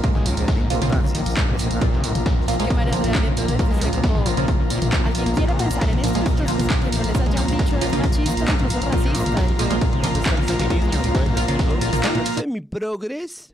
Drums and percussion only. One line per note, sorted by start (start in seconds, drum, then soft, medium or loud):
0.04 kick loud
0.04 closed hi-hat medium
0.04 tambourine soft
0.15 snare medium
0.15 mid tom loud
0.26 closed hi-hat medium
0.26 open hi-hat loud
0.26 tambourine medium
0.37 closed hi-hat medium
0.37 tambourine soft
0.48 kick loud
0.48 snare loud
0.48 closed hi-hat medium
0.48 tambourine soft
0.59 snare soft
0.70 closed hi-hat medium
0.70 open hi-hat loud
0.70 tambourine medium
0.82 closed hi-hat soft
0.82 closed hi-hat medium
0.82 mid tom medium
0.82 tambourine soft
0.92 kick loud
0.92 closed hi-hat medium
0.92 open hi-hat medium
0.92 tambourine soft
1.15 closed hi-hat medium
1.15 open hi-hat loud
1.15 tambourine medium
1.26 closed hi-hat medium
1.26 tambourine soft
1.37 kick loud
1.37 snare loud
1.37 clap loud
1.37 closed hi-hat medium
1.37 tambourine soft
1.48 mid tom loud
1.59 closed hi-hat medium
1.59 open hi-hat loud
1.59 tambourine medium
1.71 closed hi-hat medium
1.71 tambourine soft
1.81 kick loud
1.81 closed hi-hat loud
1.81 closed hi-hat medium
1.93 snare medium
2.04 closed hi-hat medium
2.04 open hi-hat loud
2.04 tambourine medium
2.15 closed hi-hat medium
2.15 mid tom medium
2.15 tambourine soft
2.26 kick loud
2.26 snare loud
2.26 closed hi-hat medium
2.26 tambourine soft
2.48 closed hi-hat medium
2.48 open hi-hat loud
2.48 tambourine medium
2.60 snare soft
2.60 closed hi-hat medium
2.60 tambourine soft
2.70 kick loud
2.70 closed hi-hat medium
2.70 tambourine soft
2.82 snare soft
2.82 mid tom medium
2.93 closed hi-hat medium
2.93 open hi-hat loud
2.93 tambourine medium
3.04 closed hi-hat medium
3.04 tambourine soft
3.15 kick loud
3.15 snare loud
3.15 clap loud
3.15 closed hi-hat medium
3.15 tambourine soft
3.37 closed hi-hat medium
3.37 open hi-hat loud
3.37 tambourine medium
3.48 closed hi-hat medium
3.48 mid tom loud
3.48 tambourine soft
3.59 kick loud
3.59 closed hi-hat medium
3.59 tambourine soft
3.71 snare soft
3.81 closed hi-hat medium
3.81 open hi-hat loud
3.81 tambourine medium
3.93 closed hi-hat medium
3.93 tambourine soft
4.04 kick loud
4.04 snare loud
4.04 closed hi-hat medium
4.04 tambourine soft
4.15 snare soft
4.15 mid tom loud
4.26 closed hi-hat medium
4.26 open hi-hat loud
4.26 tambourine medium
4.37 closed hi-hat medium
4.37 closed hi-hat soft
4.37 tambourine soft
4.48 kick loud
4.48 closed hi-hat medium
4.48 open hi-hat medium
4.48 tambourine soft
4.70 closed hi-hat medium
4.70 open hi-hat loud
4.70 tambourine medium
4.82 closed hi-hat medium
4.82 mid tom loud
4.82 tambourine soft
4.92 kick loud
4.92 snare loud
4.92 clap loud
4.92 closed hi-hat medium
4.92 tambourine soft
5.15 closed hi-hat medium
5.15 open hi-hat loud
5.15 tambourine medium
5.26 closed hi-hat medium
5.26 tambourine soft
5.37 kick loud
5.37 closed hi-hat medium
5.37 ride medium
5.37 tambourine soft
5.48 snare soft
5.48 ride medium
5.59 closed hi-hat medium
5.59 open hi-hat loud
5.59 ride medium
5.59 tambourine medium
5.71 closed hi-hat medium
5.71 ride medium
5.71 tambourine soft
5.81 kick loud
5.81 snare loud
5.81 closed hi-hat medium
5.81 ride medium
5.81 tambourine soft
5.93 mid tom loud
5.93 ride medium
6.04 closed hi-hat medium
6.04 open hi-hat loud
6.04 ride medium
6.04 tambourine medium
6.15 snare soft
6.15 closed hi-hat medium
6.15 ride medium
6.15 tambourine soft
6.26 kick loud
6.26 closed hi-hat medium
6.26 ride medium
6.26 tambourine soft
6.37 snare soft
6.37 ride medium
6.48 closed hi-hat medium
6.48 open hi-hat loud
6.48 ride medium
6.48 tambourine medium
6.59 closed hi-hat medium
6.59 mid tom medium
6.59 ride medium
6.59 tambourine soft
6.70 kick loud
6.70 snare loud
6.70 clap loud
6.70 closed hi-hat medium
6.70 ride medium
6.70 tambourine soft
6.82 ride medium
6.92 closed hi-hat medium
6.92 open hi-hat loud
6.92 ride medium
6.92 tambourine medium
7.04 closed hi-hat medium
7.04 ride medium
7.04 tambourine soft
7.15 kick loud
7.15 closed hi-hat medium
7.15 ride medium
7.15 tambourine soft
7.26 snare medium
7.26 mid tom loud
7.26 ride medium
7.37 closed hi-hat medium
7.37 open hi-hat loud
7.37 ride medium
7.37 tambourine medium
7.48 closed hi-hat medium
7.48 ride medium
7.48 tambourine soft
7.59 kick loud
7.59 snare loud
7.59 closed hi-hat medium
7.59 ride medium
7.59 tambourine soft
7.71 snare soft
7.71 ride medium
7.81 closed hi-hat medium
7.81 open hi-hat loud
7.81 ride medium
7.81 tambourine medium
7.93 closed hi-hat soft
7.93 closed hi-hat medium
7.93 mid tom medium
7.93 ride medium
7.93 tambourine soft
8.04 kick loud
8.04 closed hi-hat medium
8.04 open hi-hat medium
8.04 ride medium
8.04 tambourine soft
8.15 ride medium
8.26 closed hi-hat medium
8.26 open hi-hat loud
8.26 ride medium
8.26 tambourine medium
8.37 closed hi-hat medium
8.37 ride medium
8.37 tambourine soft
8.48 kick loud
8.48 snare loud
8.48 clap loud
8.48 closed hi-hat medium
8.48 ride medium
8.48 tambourine soft
8.59 mid tom loud
8.59 ride medium
8.70 closed hi-hat medium
8.70 open hi-hat loud
8.70 ride medium
8.70 tambourine medium
8.82 closed hi-hat medium
8.82 ride medium
8.82 tambourine soft
8.92 kick loud
8.92 closed hi-hat medium
8.92 ride medium
8.92 tambourine soft
9.04 snare medium
9.04 ride medium
9.15 closed hi-hat medium
9.15 open hi-hat loud
9.15 ride medium
9.15 tambourine medium
9.26 closed hi-hat medium
9.26 mid tom medium
9.26 ride medium
9.26 tambourine soft
9.37 kick loud
9.37 snare loud
9.37 closed hi-hat medium
9.37 ride medium
9.37 tambourine soft
9.48 ride medium
9.59 closed hi-hat medium
9.59 open hi-hat loud
9.59 ride medium
9.59 tambourine medium
9.71 snare soft
9.71 closed hi-hat medium
9.71 ride medium
9.71 tambourine soft
9.81 kick loud
9.81 closed hi-hat medium
9.81 ride medium
9.81 tambourine soft
9.93 mid tom medium
9.93 ride medium
10.03 closed hi-hat medium
10.03 open hi-hat loud
10.03 ride medium
10.03 tambourine medium
10.15 closed hi-hat medium
10.15 ride medium
10.15 tambourine soft
10.26 kick loud
10.26 snare loud
10.26 clap loud
10.26 closed hi-hat medium
10.26 ride medium
10.26 tambourine soft
10.37 ride medium
10.48 snare loud
10.48 closed hi-hat medium
10.48 open hi-hat loud
10.48 ride medium
10.48 tambourine medium
10.59 snare loud
10.59 closed hi-hat medium
10.59 mid tom medium
10.59 ride medium
10.59 tambourine soft
10.70 kick loud
10.70 closed hi-hat loud
10.70 closed hi-hat medium
10.70 ride medium
10.70 tambourine soft
10.82 snare medium
10.82 ride medium
10.92 closed hi-hat medium
10.92 open hi-hat loud
10.92 ride medium
10.92 tambourine medium
11.04 closed hi-hat medium
11.04 ride medium
11.04 tambourine soft
11.15 kick loud
11.15 snare loud
11.15 closed hi-hat medium
11.15 ride medium
11.15 tambourine soft
11.26 snare soft
11.26 mid tom medium
11.26 ride medium
11.37 closed hi-hat medium
11.37 open hi-hat loud
11.37 ride medium
11.37 tambourine medium
11.48 closed hi-hat soft
11.48 closed hi-hat medium
11.48 ride medium
11.48 tambourine soft
11.59 kick loud
11.59 snare loud
11.59 closed hi-hat medium
11.59 open hi-hat medium
11.59 ride medium
11.59 tambourine soft
11.71 ride medium
11.81 closed hi-hat medium
11.81 open hi-hat loud
11.81 ride medium
11.81 tambourine medium
11.93 closed hi-hat medium
11.93 mid tom medium
11.93 ride medium
11.93 tambourine soft
12.04 snare loud
12.04 clap loud
12.04 closed hi-hat loud
12.04 closed hi-hat medium
12.04 ride medium
12.04 tambourine soft
12.15 ride medium
12.26 closed hi-hat medium
12.26 open hi-hat loud
12.26 ride medium
12.26 tambourine medium
12.37 closed hi-hat medium
12.37 ride medium
12.37 tambourine soft